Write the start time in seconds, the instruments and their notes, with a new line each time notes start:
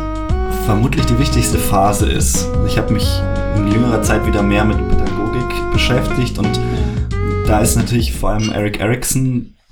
Already playing: upright bass G1, tenor saxophone D#4
0.15 closed hi-hat, shaker
0.29 upright bass G#1, tenor saxophone F#4, kick, closed hi-hat, shaker
0.50 high conga, shaker
0.63 snare, closed hi-hat, shaker
0.83 closed hi-hat, shaker
0.97 upright bass A#1, tenor saxophone D#4, snare, closed hi-hat, shaker
1.17 closed hi-hat, shaker
1.30 vibraphone F#3 A#3 B3 D#4 G#4, kick, closed hi-hat, low conga, shaker
1.51 tenor saxophone B3, kick, closed hi-hat, shaker
1.65 upright bass B1, closed hi-hat, high conga, shaker
1.85 closed hi-hat, high conga, shaker
2.00 upright bass C#2, kick, closed hi-hat, shaker
2.20 kick, closed hi-hat, high conga, shaker
2.34 upright bass F1, tenor saxophone B3, snare, closed hi-hat, low conga, shaker
2.54 kick, closed hi-hat, shaker
2.68 snare, closed hi-hat, low conga, shaker
2.88 closed hi-hat, shaker
3.02 upright bass F#1, tenor saxophone C#4, kick, closed hi-hat, shaker
3.22 high conga, shaker
3.36 snare, closed hi-hat, shaker
3.56 tenor saxophone D#4, closed hi-hat, shaker
3.69 upright bass G#1, vibraphone F#3 A#3 C#4 F4 G#4, snare, closed hi-hat, shaker
3.90 closed hi-hat, shaker
4.04 tenor saxophone F4, kick, closed hi-hat, low conga, shaker
4.24 kick, closed hi-hat, shaker
4.38 upright bass A#1, closed hi-hat, high conga, shaker
4.58 closed hi-hat, high conga, shaker
4.70 upright bass F#1, vibraphone F#3 A#3 C#4 F4, kick, closed hi-hat, shaker
4.74 tenor saxophone F#4, vibraphone G#4
4.92 kick, closed hi-hat, high conga, shaker
5.06 upright bass G1, tenor saxophone F4, snare, closed hi-hat, low conga, shaker
5.26 closed hi-hat, shaker
5.40 closed hi-hat, low conga, shaker
5.60 closed hi-hat, shaker
5.74 upright bass G#1, tenor saxophone D#4, kick, closed hi-hat, shaker
5.95 closed hi-hat, high conga, shaker
6.08 tenor saxophone F4, snare, closed hi-hat, shaker
6.29 closed hi-hat, shaker
6.41 upright bass A#1, vibraphone F#3 A#3 B3 D#4, tenor saxophone F#4, snare, closed hi-hat, shaker
6.45 vibraphone G#4
6.63 shaker
6.77 kick, closed hi-hat, low conga, shaker
6.97 kick, closed hi-hat, shaker
7.11 upright bass F#1, tenor saxophone G#4, closed hi-hat, high conga, shaker
7.31 closed hi-hat, high conga, shaker
7.43 upright bass F1, vibraphone F#3 A#3 B3 D#4, kick, closed hi-hat, shaker
7.47 vibraphone G#4
7.65 kick, closed hi-hat, high conga, shaker
7.80 upright bass G1, snare, closed hi-hat, low conga, shaker
7.99 kick, closed hi-hat, shaker
8.13 snare, closed hi-hat, low conga, shaker